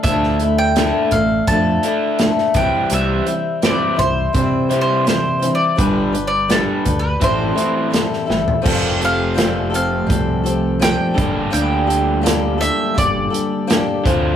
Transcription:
<<
  \new Staff \with { instrumentName = "Mandolin" } { \time 4/4 \key g \dorian \tempo 4 = 84 e''8. g''8. f''8 a''4. g''8 | e''4 d''8 c''8~ \tuplet 3/2 { c''4 c''8 c''4 d''8~ } | \tuplet 3/2 { d''4 d''8 a'4 b'8 } c''4. r8 | r8 f''4 f''4. g''4 |
g''4 r8 e''8 d''4. r8 | }
  \new Staff \with { instrumentName = "Steel-string acoustic guitar" } { \time 4/4 \key g \dorian <d f a d' e' a'>8 <a d' e' a'>8 <a d' e' a'>8 <a d' a'>8 <d f a d' e' a'>8 <a d' e' a'>8 <a d' e' a'>8 <g c' e' c''>8 | <c e g c' e' c''>8 <g c' e' c''>8 <g c' e' c''>8 <g c' e' c''>8 <c e g c' e' c''>8 <g c' e' c''>8 <g c' e' c''>8 <g c' e' c''>8 | <g d' g' b'>8 <d' g' b'>8 <g d' g' b'>8 <d' g' b'>8 <a, e g c' e' a'>8 <g c' e' a'>8 <g c' e' a'>8 <g c' e' a'>8 | <f g c' g' a'>8 <c' g' a'>8 <f g c' g' a'>8 <c' g' a'>8 <g c' g' a'>8 <c' g' a'>8 <f g c' g' a'>8 <d' g' a'>8 |
<g bes d' g' a'>8 <d' g' a'>8 <g bes d' g' a'>8 <d' g' a'>8 <bes d' g' a'>8 <d' g' a'>8 <g bes d' g' a'>8 <c' f' c''>8 | }
  \new Staff \with { instrumentName = "Overdriven electric guitar" } { \clef bass \time 4/4 \key g \dorian <d a d'>8 <d a>8 <d a d'>8 <d a>8 <d a>8 <d a d'>8 <d a>8 <c e g>8 | <c e g>8 <c e>8 <c e g>8 <c e>8 <c e>8 <c e g>8 <c e>8 <c e>8 | <g, d g>8 <g, d>8 <g, d g>8 <g, d>8 <a, e c'>8 <a, e c'>8 <a, e>8 <a, e>8 | <f, c f a c' f'>2.~ <f, c f a c' f'>8 <g, d g bes d' g'>8~ |
<g, d g bes d' g'>2.~ <g, d g bes d' g'>8 <d a d' f'>8 | }
  \new Staff \with { instrumentName = "Picked electric bass" } { \clef bass \time 4/4 \key g \dorian d,4. a,,8 f,8 r4 c,16 r16 | c,8 r4 c,8 c2 | g,,4. d,8 a,,8 r4 g,,16 r16 | f,,2 c,4. g,,8 |
d,2 g,,8 r4 d,8 | }
  \new DrumStaff \with { instrumentName = "Drums" } \drummode { \time 4/4 <hh bd>16 sn16 hh8 <hh sn>8 <hh bd>8 <hh bd>8 hh8 <hh sn>16 sn16 <hh bd>8 | hh8 hh8 <hh sn>8 <hh bd>8 <hh bd>8 hh8 <hh sn>8 hh8 | <hh bd>8 hh8 <hh sn>8 <hh bd>8 <hh bd>8 hh8 <hh sn>16 sn16 sn16 tomfh16 | <cymc bd>8 hh8 <hh sn>8 hh8 <hh bd>8 hh8 <hh sn>8 <hh bd>8 |
hh8 hh8 <hh sn>8 hh8 <hh bd>8 hh8 <hh sn>8 <hh bd>8 | }
>>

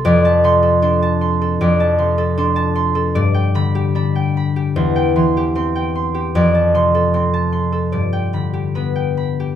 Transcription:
<<
  \new Staff \with { instrumentName = "Harp" } { \time 4/4 \key d \dorian \tempo 4 = 76 << { r8 c'''2.~ c'''8 | r8 b''4. r8 c'''4.~ | c'''8 c'''4. r8 b''4. | } \\ { <a' d'' a'' c'''>16 a''8 a'16 c'''16 a''16 c'''16 a'16 d''16 a''16 c'''16 a'16 c'''16 a''16 c'''16 a'16 | d''16 g''8 g'16 b''16 g''16 b''16 g'16 c''16 g''8 g'16 c'''16 g''16 c'''16 g'16 | d''16 a''8 a'16 c'''16 a''16 c'''16 a'16 d''16 g''8 g'16 b''16 g''16 b''16 g'16 | } >> }
  \new Staff \with { instrumentName = "Harp" } { \clef bass \time 4/4 \key d \dorian f,8 c8 d'4 f,8 c8 d'4 | g,8 d8 d'4 e,8 e8 c'4 | f,8 c8 c'4 g,8 d8 b4 | }
>>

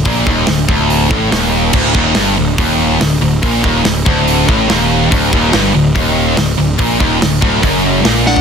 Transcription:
<<
  \new Staff \with { instrumentName = "Lead electric guitar" } { \time 4/4 \tempo 4 = 143 r1 | r1 | r1 | r1 |
r2. r8 fis''8 | }
  \new Staff \with { instrumentName = "Lead electric guitar" } { \time 4/4 r1 | r1 | r1 | r1 |
r2. r8 d'8 | }
  \new Staff \with { instrumentName = "Distorted electric guitar" } { \clef bass \time 4/4 bes,8 ees,8 d,8 d,4 a,8 ees,4 | d,8 ees,8 g,8 d,8 ees,4 d,8 d,8 | bes,8 ees,8 d,8 d,4 a,8 ees,4 | d,8 ees,8 g,8 d,8 ees,4 d,8 d,8 |
bes,8 ees,8 d,8 d,8 fis,4 bes,4 | }
  \new Staff \with { instrumentName = "Distorted electric guitar" } { \clef bass \time 4/4 bes,8 ees,8 d,8 d,4 a,8 ees,4 | d,8 ees,8 g,8 d,8 ees,4 d,8 d,8 | bes,8 ees,8 d,8 d,4 a,8 ees,4 | d,8 ees,8 g,8 d,8 ees,4 d,8 d,8 |
bes,8 ees,8 d,8 d,8 fis,4 bes,4 | }
  \new Staff \with { instrumentName = "Picked electric bass" } { \clef bass \time 4/4 bes,,8 ees,,8 d,,8 d,,4 a,,8 ees,,4 | d,,8 ees,,8 g,,8 d,,8 ees,,4 d,,8 d,,8 | bes,,8 ees,,8 d,,8 d,,4 a,,8 ees,,4 | d,,8 ees,,8 g,,8 d,,8 ees,,4 d,,8 d,,8 |
bes,,8 ees,,8 d,,8 d,,8 fis,,4 bes,,4 | }
  \new DrumStaff \with { instrumentName = "Drums" } \drummode { \time 4/4 <hho bd>8 bd8 <hho sn>8 bd8 hho8 bd8 <hho sn>4 | <cymc bd>8 bd8 <hho sn>4 <hho bd>4 <hho sn>4 | <hho bd>8 bd8 <hho sn>8 bd8 hho8 bd8 <hho sn>4 | <hho bd>8 bd8 <hho sn>4 <hho bd>4 <hho sn>4 |
<hho bd>8 bd8 <hho sn>8 bd8 <hho bd>4 <hho sn>8 sn16 tomfh16 | }
>>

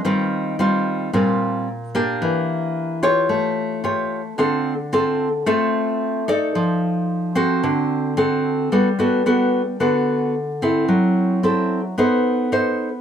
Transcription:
\new Staff \with { instrumentName = "Nylon-string guitar" } { \time 4/4 \key d \phrygian \tempo 4 = 111 << { <g c' f'>4 <g c' f'>4 <g c' f'>4 r8 <bes d' g'>8~ | <bes d' g'>4. <f' g' des''>4. <eis' g' cis''>8 r8 | <c' f' a'>8 r8 <c' f' a'>8 r8 <c' f' a'>4. <ees' a' d''>8~ | <ees' a' d''>4. <c' ges' a'>4. <c' fis' a'>4 |
\key g \major <b fis' a'>8 <b fis' a'>8 <b fis' a'>8 r8 <b fis' a'>4 r8 <c' e' a'>8~ | <c' e' a'>4 <c' e' a'>8 r8 <dis' a' c''>4 <dis' a' c''>8 r8 | } \\ { ees2 bes,2 | e2 a2 | d2 a2 | f2 d2 |
g2 d2 | fis2 b2 | } >> }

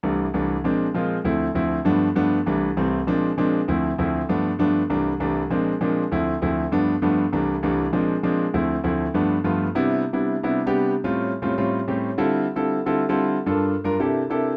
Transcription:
\new Staff \with { instrumentName = "Grand piano" } { \time 4/4 \key c \major \tempo 4 = 198 <c, e g a d'>8. r16 <c, e g a d'>8. r16 <bes, f aes c' d'>8. r16 <bes, f aes c' f'>8. r16 | <d, f a c' e'>8. r16 <d, f a c' e'>8. r16 <g, f a b d'>8. r16 <g, f a b d'>8. r16 | <c, e g a d'>8. r16 <c, e g a c'>8. r16 <bes, f aes c' d'>8. r16 <bes, f aes c' d'>8. r16 | <d, f a c' e'>8. r16 <d, f a c' e'>8. r16 <g, f a b d'>8. r16 <g, f a b d'>8. r16 |
<c, e g a d'>8. r16 <c, e g a d'>8. r16 <bes, f aes c' d'>8. r16 <bes, f aes c' d'>8. r16 | <d, f a c' e'>8. r16 <d, f a c' e'>8. r16 <g, f a b d'>8. r16 <g, f a b d'>8. r16 | <c, e g a d'>8. r16 <c, e g a d'>8. r16 <bes, f aes c' d'>8. r16 <bes, f aes c' d'>8. r16 | <d, f a c' e'>8. r16 <d, f a c' e'>8. r16 <g, f a b d'>8. r16 <g, f a b f'>8. r16 |
<c g b d' e'>4 r16 <c g b d' e'>8. r16 <c g b d' e'>8 r16 <c g b d' g'>4 | r16 <a, g bis cis' eis'>8. r8 <a, g bis cis' eis'>16 r16 <a, g bis cis' eis'>8. r16 <a, g bis cis' g'>8. r16 | <d g c' e' f' a'>4 r16 <d g c' e' f' a'>8. r16 <d g c' e' f' a'>8 r16 <d g c' e' f' a'>4 | r16 <g, bes d' f' a'>8. r8 <g, bes d' f' bes'>16 r16 <c bes d' e' g' a'>8. r16 <c bes d' e' g' a'>8. r16 | }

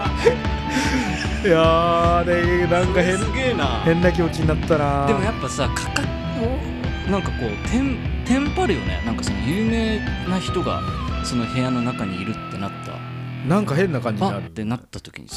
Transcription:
<<
  \new Staff \with { instrumentName = "Lead electric guitar" } { \time 4/4 \key b \mixolydian \tempo 4 = 149 \tuplet 3/2 { b'8 a'8 a'8~ } a'4. r4. | r4 \tuplet 3/2 { r4 e''8 b'8 g'8 e''8 b'8 g'8 e''8 } | \tuplet 3/2 { b'8 g'8 gis'8~ } gis'4. r4. | r8 b'8 d''4 b'8 g'8 e'4 |
r4 g''8 g''4 d'''4 r8 | r8 d'''4 b''4 r8 b''4 | a''4 g''8 dis''2 e''8~ | e''1~ |
e''1 | }
  \new Staff \with { instrumentName = "Distorted electric guitar" } { \clef bass \time 4/4 \key b \mixolydian <d a d'>8 <d a d'>8 <d a d'>8 <d a d'>8 <d a d'>8 <d a d'>8 <d a d'>8 <d a d'>8 | <e, b, e>8 <e, b, e>8 <e, b, e>8 <e, b, e>8 <e, b, e>8 <e, b, e>8 <e, b, e>8 <e, b, e>8 | <e, b, e>8 <e, b, e>8 <e, b, e>8 <e, b, e>8 <e, b, e>8 <e, b, e>8 <e, b, e>8 <e, b, e>8 | <e, b, e>8 <e, b, e>8 <e, b, e>8 <e, b, e>8 <e, b, e>8 <e, b, e>8 <e, b, e>8 <e, b, e>8 |
<e, b, e>8 <e, b, e>8 <e, b, e>8 <e, b, e>8 <e, b, e>8 <e, b, e>8 <e, b, e>8 <e, b, e>8 | <b, fis b>8 <b, fis b>8 <b, fis b>8 <b, fis b>8 <b, fis b>8 <b, fis b>8 <b, fis b>8 <b, fis b>8 | <b, fis b>8 <b, fis b>8 <b, fis b>8 <b, fis b>8 <b, fis b>8 <b, fis b>8 <b, fis b>8 <e, b, e>8~ | <e, b, e>1~ |
<e, b, e>1 | }
  \new Staff \with { instrumentName = "Picked electric bass" } { \clef bass \time 4/4 \key b \mixolydian d,8 d,8 d,8 d,8 d,8 d,8 d,4 | e,,8 e,,8 e,,8 e,,8 e,,8 e,,8 e,,4 | e,,8 e,,8 e,,8 e,,8 e,,8 e,,8 e,,4 | e,,8 e,,8 e,,4 a,,8 e,,8 e,8 e,8 |
e,,8 e,,8 e,,8 e,,8 e,,8 b,,8 gis,,8 e,,8 | b,,8 b,,8 b,,4 e,8 b,,8 b,8 b,8 | b,,8 b,,8 b,,8 b,,8 b,,8 fis,8 dis,8 e,,8~ | e,,1~ |
e,,1 | }
  \new DrumStaff \with { instrumentName = "Drums" } \drummode { \time 4/4 <hho bd sn>4 <hho bd sn>4 <hho bd sn>4 <hho bd sn>4 | <cymc bd sn>4 <hho bd sn>4 <hho bd sn>4 <hho bd sn>4 | <hho bd sn>4 <hho bd sn>4 <hho bd sn>4 <hho bd sn>8 sn16 sn16 | <bd tomfh>8 tomfh8 <bd sn tomfh>8 tomfh8 <bd tomfh>8 tomfh8 <bd sn tomfh>8 tomfh8 |
<bd tomfh>8 tomfh8 <bd sn tomfh>8 tomfh8 <bd tomfh>8 tomfh8 <bd sn tomfh>8 tomfh8 | <bd tomfh>8 tomfh8 <bd sn tomfh>8 tomfh8 <bd tomfh>8 tomfh8 <bd sn tomfh>8 tomfh8 | <bd tomfh>8 tomfh8 <bd sn tomfh>8 tomfh8 <bd tomfh>8 tomfh8 <bd sn>8 <cymc bd>8 | r4 r4 r4 r4 |
r4 r4 r4 r4 | }
>>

